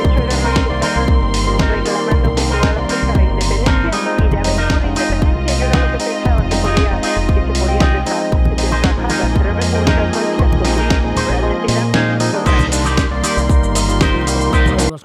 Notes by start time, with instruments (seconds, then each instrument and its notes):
Already playing: tine electric piano D#3 G3 A#3 D5, string section C4 A#4 C6
0.04 fingered electric bass C2, muted clean electric guitar stroke, kick
0.17 muted clean electric guitar stroke, high conga, low conga
0.30 tine electric piano D#3 G3 A#3 D4, muted clean electric guitar stroke, open hi-hat
0.44 clean electric guitar C4 D#4 A#4
0.56 kick, snare
0.69 fingered electric bass C2, tine electric piano D#3 G3 A#3 D5
0.82 clean electric guitar C4 D#4 A#4, open hi-hat, high conga
0.95 fingered electric bass C2
1.07 tine electric piano D#3 G3 A#3 D#4, muted clean electric guitar stroke, kick
1.21 fingered electric bass G1
1.34 open hi-hat
1.47 tine electric piano D#3 G3 A#3 F4
1.59 clean electric guitar C4 D#4 A#4, kick, snare, high conga
1.85 tine electric piano D#3 G3 A#3 D5, open hi-hat
1.98 muted clean electric guitar stroke
2.11 fingered electric bass C2, muted clean electric guitar stroke, kick
2.24 muted clean electric guitar stroke, high conga, low conga
2.37 tine electric piano D#3 G3 A#3 D4, muted clean electric guitar stroke, snare, open hi-hat
2.50 clean electric guitar C4 D#4 A#4
2.63 kick, snare
2.76 fingered electric bass C2, tine electric piano D#3 G3 A#3 D5
2.89 clean electric guitar C4 D#4 A#4, open hi-hat
3.02 fingered electric bass C2
3.14 tine electric piano D#3 G3 A#3 D#4, muted clean electric guitar stroke, kick
3.28 fingered electric bass G1
3.41 open hi-hat
3.66 tine electric piano D#3 G3 A#3 D4, clean electric guitar C4 D#4 A#4, kick, snare, high conga
3.92 tine electric piano G3 G#3 C4 D#4, clean electric guitar D#4 F4 G#4, string section F4 D#5, open hi-hat
4.06 tine electric piano G#3 C4 D#4
4.18 fingered electric bass F1, kick
4.31 muted clean electric guitar stroke, high conga, low conga
4.44 tine electric piano G3 G#3 C4 D#4, muted clean electric guitar stroke, open hi-hat
4.57 clean electric guitar D#4 F4 A#4, muted conga
4.70 kick, snare
4.83 fingered electric bass F1, tine electric piano G#3 C4 D#4
4.95 clean electric guitar D#4 F4 G#4, open hi-hat, muted conga, high conga
5.09 fingered electric bass F1
5.21 tine electric piano G#3 C4 F4, muted clean electric guitar stroke, kick
5.35 fingered electric bass C2
5.48 open hi-hat
5.61 tine electric piano G#3 C4 G5
5.73 clean electric guitar D#4 F4 G#4, kick, snare, high conga
5.99 tine electric piano G#3 C4 D#4, open hi-hat
6.12 muted clean electric guitar stroke
6.25 fingered electric bass F1, muted clean electric guitar stroke, kick
6.38 muted clean electric guitar stroke, high conga, low conga
6.51 tine electric piano G3 G#3 C4 D#4, muted clean electric guitar stroke, snare, open hi-hat
6.64 clean electric guitar D#4 F4 G#4, muted conga
6.77 kick, snare
6.90 fingered electric bass F1, tine electric piano G#3 C4 D#4
7.02 clean electric guitar D#4 F4 G#4, open hi-hat
7.16 fingered electric bass F1
7.28 tine electric piano G#3 C4 F4, muted clean electric guitar stroke, kick
7.42 fingered electric bass C2
7.55 open hi-hat
7.68 tine electric piano G#3 C4 G5
7.80 clean electric guitar D#4 F4 G#4, kick, snare, high conga
8.06 tine electric piano F3 G#3 C4 D#4, open hi-hat, muted conga
8.19 muted clean electric guitar stroke
8.32 fingered electric bass A#1, string section A#3 G#4 D#5, muted clean electric guitar stroke, kick
8.45 muted clean electric guitar stroke, high conga, low conga
8.57 tine electric piano F3 G#3 C4 D#4, muted clean electric guitar stroke, open hi-hat
8.71 clean electric guitar D#4 G#4 C5, muted conga
8.84 kick, snare
8.97 fingered electric bass A#1, tine electric piano F3 G#3 C4 D#4
9.09 clean electric guitar D#4 G#4 A#4, open hi-hat, muted conga, high conga
9.23 fingered electric bass A#1
9.35 tine electric piano F3 G#3 C4 F4, muted clean electric guitar stroke, kick
9.49 fingered electric bass F2
9.62 open hi-hat
9.74 tine electric piano F3 G#3 C4 G5
9.87 clean electric guitar D#4 G#4 A#4, kick, snare, high conga
10.12 tine electric piano F3 G#3 C4 D#4, open hi-hat
10.26 muted clean electric guitar stroke
10.38 fingered electric bass A#1, muted clean electric guitar stroke, kick
10.52 muted clean electric guitar stroke, muted conga, high conga, low conga
10.64 tine electric piano F3 G#3 C4 D#4, muted clean electric guitar stroke, snare, open hi-hat
10.77 clean electric guitar D#4 G#4 A#4, muted conga
10.90 kick, snare
11.03 fingered electric bass A#1, tine electric piano F3 G#3 C4 D#4
11.16 clean electric guitar D#4 G#4 C5, open hi-hat, muted conga, low conga
11.29 fingered electric bass A#1
11.42 tine electric piano F3 G#3 C4 F4, muted clean electric guitar stroke
11.68 fingered electric bass A#2, open hi-hat
11.94 tine electric piano F3 G#3 C4 D#4, clean electric guitar D#4 G#4 C5 F5, snare, high conga
12.20 tine electric piano F3 G#3 C4 D#4, clean electric guitar D#5, open hi-hat, muted conga
12.33 tine electric piano D#3 G3 A#3 D4, muted clean electric guitar stroke
12.46 fingered electric bass C2, clean electric guitar D#4 G4 A#4 C5, string section A#4 C6, kick, crash, shaker
12.59 high conga, low conga, shaker
12.71 tine electric piano D#3 G3 A#3 D4, open hi-hat, shaker
12.85 clean electric guitar D#4 G4 A#4 D5, muted conga, shaker
12.97 kick, snare, shaker
13.10 fingered electric bass C2, tine electric piano D#3 G3 A#3 D5
13.23 clean electric guitar D#4 G4 A#4 D5, open hi-hat, muted conga, high conga, shaker
13.37 fingered electric bass C2, shaker
13.49 tine electric piano D#3 G3 A#3 D#4, muted clean electric guitar stroke, kick, shaker
13.62 fingered electric bass G1, shaker
13.75 muted clean electric guitar stroke, open hi-hat, shaker
13.88 tine electric piano D#3 G3 A#3 F4, muted clean electric guitar stroke, shaker
14.01 clean electric guitar D#4 G4 A#4 C5, kick, snare, high conga, shaker
14.14 fingered electric bass C2
14.26 tine electric piano D#3 G3 A#3, open hi-hat, shaker
14.41 shaker
14.52 fingered electric bass C2, clean electric guitar D#4 G4 A#4 C5, kick, shaker
14.66 high conga, low conga, shaker
14.78 tine electric piano D#3 G3 A#3 D4, snare, open hi-hat, shaker